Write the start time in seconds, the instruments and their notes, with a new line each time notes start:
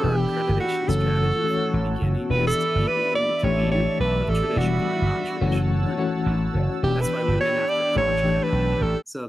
Already playing: analog synth pad D4 E6
0.03 slap bass E1, fm electric piano E3 B3 D4 G4, alto saxophone G4, analog synth pad G5 B5
0.49 slap bass G1
0.60 alto saxophone F#4
0.88 slap bass F#1, fm electric piano E3 A3 C#4 F#4, alto saxophone A4, analog synth pad C#5 F#5 A5
1.44 fm electric piano E3 A3 C#4 F#4
1.73 slap bass A1
2.02 slap bass F#1
2.29 slap bass E1, fm electric piano E3 B3 D4 F#4, alto saxophone B4, analog synth pad D5 E5 B5
2.37 fm electric piano G4
2.47 alto saxophone A4
2.75 slap bass G1
2.88 alto saxophone B4
3.16 alto saxophone D5
3.42 slap bass A1, fm electric piano E3 A3 D4 G4, alto saxophone C#5, analog synth pad D5 A5 E6
3.71 fm electric piano E3 A3 D4 G4, alto saxophone C#5
4.00 slap bass B1, alto saxophone B4
4.28 slap bass A1, alto saxophone A4
4.55 slap bass E1, fm electric piano E3 B3 D4 F#4, alto saxophone F#4, analog synth pad B5
4.64 fm electric piano G3
5.02 slap bass G1
5.41 slap bass F#1, fm electric piano E3 A3 C#4 F#4, analog synth pad C#5 F#5 A5
5.98 fm electric piano E3 A3 C#4 F#4
6.26 slap bass A1
6.54 slap bass F#1
6.82 slap bass E1, fm electric piano E3 B3 D4 G4, analog synth pad D4 G5 B5, alto saxophone G4
7.01 alto saxophone B4
7.28 slap bass G1
7.41 alto saxophone C#5
7.69 alto saxophone D5
7.96 slap bass A1, fm electric piano E3 A3 D4 G4, alto saxophone C#5, analog synth pad G5 A5
8.23 fm electric piano E3 A3 D4 G4
8.43 alto saxophone B4
8.52 slap bass B1
8.81 slap bass A1, alto saxophone A4